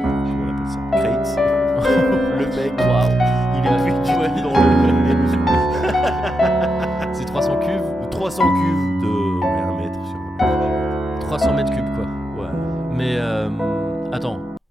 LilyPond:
<<
  \new Staff \with { instrumentName = "Grand piano" } { \time 3/4 \key cis \minor \tempo 4 = 63 fis''4 e''8 d''8 c''8 r8 | dis''8 fis''8 gis''8 fis''8 gis''4 | a''8 fis''8 e''2 | b''4 a''4 fis''4 |
e''2 r4 | }
  \new Staff \with { instrumentName = "Grand piano" } { \time 3/4 \key cis \minor cis,4 g4 <c' b'>4 | b,,4 <cis' b'>4 <e, fis gis cis' b'>4 | d,4 fis4 <e' d''>4 | fis,4 <e' cis''>4 <d, d a e' c''>4 |
cis,4 e4 <e' b'>4 | }
>>